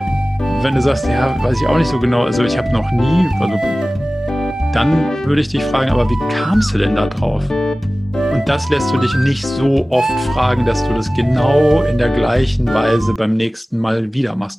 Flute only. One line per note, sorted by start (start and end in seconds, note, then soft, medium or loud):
0.00 0.36 G5 medium
0.41 0.74 A5 loud
0.72 0.91 G5 medium
0.90 1.06 D5 medium
1.05 1.37 G5 loud
1.39 1.45 A5 medium
1.53 1.98 B5 loud
2.50 2.85 E5 medium
2.83 3.01 G5 medium
2.99 3.34 A5 loud
3.33 3.50 G5 medium
3.49 3.83 E5 loud
3.82 3.97 D5 medium
3.98 4.30 D5 medium
4.29 5.09 G5 medium
5.57 5.73 D5 loud
5.74 5.89 E5 medium
5.89 6.07 A5 medium
6.06 6.37 B5 medium
6.37 6.53 E6 medium
6.53 6.69 F#6 medium
8.15 8.33 D5 loud
8.31 8.47 E5 medium
8.48 8.66 A5 medium
8.64 8.99 B5 medium
8.97 9.14 E6 loud
9.12 9.28 G6 medium
9.94 10.25 A5 loud
10.27 10.59 B5 medium
10.57 11.05 A5 medium
11.06 11.24 A5 medium
11.23 11.40 E5 medium
11.39 12.01 D5 loud
12.68 12.84 F6 medium
12.84 13.00 D6 medium
13.00 13.16 C6 medium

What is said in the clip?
Wenn du sagst, ja, weiß ich auch nicht so genau, also ich habe noch nie, also dann würde ich dich fragen, aber wie kamst du denn da drauf? Und das lässt du dich nicht so oft fragen, dass du das genau in der gleichen Weise beim nächsten Mal wieder machst.